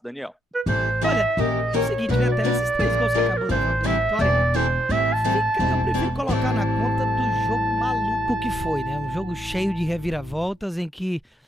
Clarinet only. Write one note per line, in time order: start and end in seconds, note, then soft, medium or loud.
0.54 0.60 B4 medium
0.69 1.01 C5 medium
1.04 1.42 E5 medium
1.41 1.75 D#5 medium
1.76 2.07 C#5 medium
2.11 2.30 B4 medium
2.32 3.39 D5 medium
3.37 3.50 A#4 medium
3.52 3.88 C5 medium
3.86 4.21 E5 medium
4.21 4.57 D5 medium
4.56 4.93 C5 medium
4.92 5.15 E5 medium
5.14 6.17 A5 medium
6.30 9.86 A5 medium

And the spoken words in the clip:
Daniel? Olha, é o seguinte, né, Tera? Esses três gols que acabou levando do Vitória, fica, eu prefiro colocar na conta do jogo maluco que foi, né? Um jogo cheio de reviravoltas em que